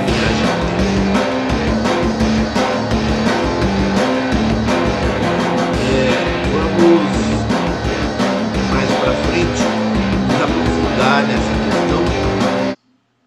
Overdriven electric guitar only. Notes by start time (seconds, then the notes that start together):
0.07 D2 A2 D3
0.42 F2 C3 F3
0.78 G2 D3 G3
1.15 C3 G3 C4
1.50 D2 A2 D3
1.67 D2 A2
1.84 F2 C3 F3
2.02 D2 A2
2.20 D2 A2 D3
2.39 muted overdriven electric guitar stroke
2.55 C3 G3 C4
2.74 D2 A2
2.92 D2 A2 D3
3.27 F2 C3 F3
3.62 G2 D3 G3
3.97 C3 G3 C4
4.32 D2 A2 D3
4.50 D2 A2
4.66 F2 C3 F3
4.85 G2 D3 G3
5.20 F2 C3 F3
5.73 D2 A2 D3
6.08 F2 C3 F3
6.44 G2 D3 G3
6.79 C3 G3 C4
7.14 D2 A2 D3
7.33 D2 A2
7.49 F2 C3 F3
7.68 D2 A2
7.85 D2 A2 D3
8.04 muted overdriven electric guitar stroke
8.19 C3 G3 C4
8.38 D2 A2
8.54 C3 G3 C4
8.90 D3 A3 D4
9.25 E3 B3 E4
9.60 A2 E3 A3
9.95 C3 G3 C4
10.14 C3 G3
10.31 D3 A3 D4
10.48 E3 B3 E4
10.84 D3 A3 D4
11.37 D2 A2 D3
11.72 F2 C3 F3
12.07 G2 D3 G3
12.41 C3 G3 C4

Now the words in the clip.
linhagem de tempo. É, vamos mais para frente nos aprofundar nessa questão,